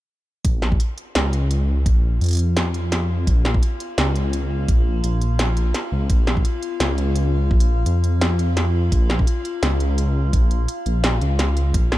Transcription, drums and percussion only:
0.45 kick loud
0.45 closed hi-hat medium
0.62 snare medium
0.72 kick loud
0.80 closed hi-hat medium
0.98 closed hi-hat soft
1.15 snare loud
1.15 closed hi-hat medium
1.33 closed hi-hat soft
1.51 closed hi-hat medium
1.86 kick loud
1.86 closed hi-hat medium
2.21 closed hi-hat soft
2.24 closed hi-hat soft
2.26 closed hi-hat soft
2.29 closed hi-hat soft
2.31 closed hi-hat soft
2.33 closed hi-hat medium
2.35 closed hi-hat medium
2.37 closed hi-hat medium
2.39 closed hi-hat soft
2.57 snare loud
2.57 closed hi-hat medium
2.74 closed hi-hat soft
2.92 snare medium
2.92 closed hi-hat medium
3.27 kick loud
3.27 closed hi-hat medium
3.45 snare medium
3.54 kick loud
3.63 closed hi-hat medium
3.80 closed hi-hat soft
3.98 snare loud
3.98 closed hi-hat medium
4.16 closed hi-hat soft
4.33 closed hi-hat medium
4.68 kick loud
4.68 closed hi-hat medium
5.04 closed hi-hat medium
5.21 closed hi-hat soft
5.39 snare loud
5.39 closed hi-hat medium
5.57 closed hi-hat soft
5.74 snare medium
5.74 closed hi-hat medium
6.10 kick loud
6.10 closed hi-hat medium
6.27 snare medium
6.37 kick loud
6.45 closed hi-hat medium
6.63 closed hi-hat soft
6.80 snare loud
6.80 closed hi-hat medium
6.98 closed hi-hat soft
7.16 closed hi-hat medium
7.51 kick loud
7.60 closed hi-hat medium
7.86 closed hi-hat medium
8.04 closed hi-hat soft
8.21 snare loud
8.21 closed hi-hat medium
8.39 closed hi-hat soft
8.57 snare medium
8.57 closed hi-hat medium
8.92 kick loud
8.92 closed hi-hat medium
9.10 snare medium
9.19 kick loud
9.27 closed hi-hat medium
9.45 closed hi-hat soft
9.63 snare loud
9.63 closed hi-hat medium
9.80 closed hi-hat soft
9.98 closed hi-hat medium
10.33 kick loud
10.33 closed hi-hat medium
10.51 closed hi-hat soft
10.68 closed hi-hat medium
10.86 closed hi-hat soft
11.04 snare loud
11.04 closed hi-hat medium
11.21 closed hi-hat soft
11.39 snare medium
11.39 closed hi-hat medium
11.57 closed hi-hat soft
11.74 kick loud
11.74 closed hi-hat medium
11.92 cross-stick medium
11.92 snare medium

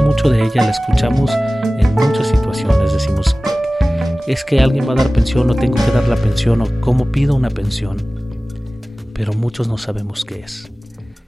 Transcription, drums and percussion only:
0.10 closed hi-hat medium
0.24 closed hi-hat medium
0.44 closed hi-hat soft
0.59 cross-stick loud
0.59 closed hi-hat medium
0.78 closed hi-hat soft
0.93 kick medium
0.93 closed hi-hat soft
1.13 cross-stick soft
1.13 closed hi-hat soft
1.31 closed hi-hat medium
1.48 closed hi-hat soft
1.64 closed hi-hat medium
1.82 kick medium
1.82 closed hi-hat soft
2.00 cross-stick loud
2.00 closed hi-hat medium
2.17 cross-stick soft
2.17 closed hi-hat soft
2.34 kick medium
2.34 closed hi-hat medium
2.54 closed hi-hat soft
2.70 kick medium
2.70 closed hi-hat medium
2.92 closed hi-hat soft
3.07 closed hi-hat medium
3.27 kick medium
3.27 closed hi-hat soft
3.44 cross-stick medium
3.44 closed hi-hat medium
3.64 closed hi-hat soft
3.81 kick medium
3.81 closed hi-hat medium
4.02 cross-stick soft
4.02 closed hi-hat soft
4.22 closed hi-hat medium
4.40 closed hi-hat soft
4.58 kick medium
4.58 closed hi-hat medium
4.80 closed hi-hat soft
4.97 cross-stick loud
4.97 closed hi-hat medium
5.16 kick medium
5.16 cross-stick soft
5.16 closed hi-hat soft
5.37 closed hi-hat medium
5.57 closed hi-hat soft
5.76 snare medium
5.76 crash medium

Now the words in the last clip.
mucho de ella, la escuchamos en muchas situaciones. Decimos, es que alguien va a dar pensión o tengo que dar la pensión o cómo pido una pensión. Pero muchos no sabemos qué es.